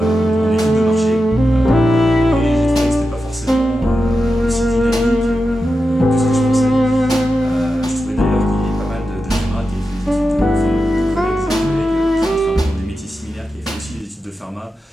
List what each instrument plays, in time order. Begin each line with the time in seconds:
Already playing: upright bass F2, grand piano D#3 A3 C4 D4 G4, tenor saxophone A3
0.58 brush sweep, snare, hi-hat pedal
1.31 upright bass B1
1.38 tenor saxophone C4
1.65 upright bass A#1, grand piano G3 A#3 C4 D4, brush sweep
1.70 tenor saxophone E4, grand piano G4
2.33 tenor saxophone C#4
2.41 tenor saxophone D4
2.75 brush sweep, snare, hi-hat pedal
3.47 tenor saxophone C4, snare
3.82 upright bass F1, grand piano A#3 C4, tenor saxophone A#3, brush sweep
3.86 grand piano F4
4.92 brush sweep, snare, hi-hat pedal
5.61 upright bass E2, tenor saxophone C4
6.00 upright bass A1, grand piano E3 A3 C4 G4 B4, brush sweep
7.09 brush sweep, snare, hi-hat pedal
7.82 snare
8.17 upright bass G#1, grand piano D#3 G#3 A#3 C4 F#4, brush sweep
9.29 upright bass F#1, brush sweep, snare, hi-hat pedal
10.07 tenor saxophone D4
10.39 upright bass G1, grand piano G3 A3 B3 D4 F#5, brush sweep
10.43 tenor saxophone E4
11.16 tenor saxophone F#4
11.48 tenor saxophone D#4, brush sweep, snare, hi-hat pedal
11.53 tenor saxophone E4
12.22 tenor saxophone G4, snare
12.56 upright bass D2, brush sweep, snare
13.66 brush sweep, snare, hi-hat pedal